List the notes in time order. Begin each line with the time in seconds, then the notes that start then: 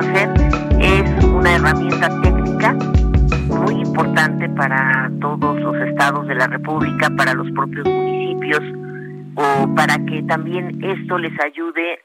Already playing: D3 F#3 A3 C#4 E4 F#4 C#5 F#5 A5
0.01 cross-stick, shaker
0.16 closed hi-hat, shaker
0.36 C#2 D4, kick, shaker
0.50 cross-stick, closed hi-hat, shaker
0.70 D3 F#3 A3 C#4 F#4, kick, shaker
0.87 C#2 E4, closed hi-hat
1.06 shaker
1.17 D3 F#3 C#4 G4 F#5 D6, kick, shaker
1.21 D2 A3 C#4 E4 F#4, closed hi-hat
1.41 shaker
1.55 closed hi-hat, shaker
1.75 shaker
1.90 cross-stick, closed hi-hat, shaker
2.10 shaker
2.24 D3 F#3 A3 C#4 F#4, kick, closed hi-hat
2.46 shaker
2.60 closed hi-hat, shaker
2.80 cross-stick, shaker
2.95 kick, closed hi-hat, shaker
3.15 C#2, kick, shaker
3.29 cross-stick, closed hi-hat, shaker
3.49 D3 F#3 A3 C#4 E4, shaker
3.67 closed hi-hat
3.85 shaker
3.97 D3 F#3 A3
4.03 C#4 E4 C#5
5.42 D4
6.76 D3 G3 B3
6.81 C4 E4
7.85 F#4
9.55 D3 F#3 A3
9.60 C#4 E4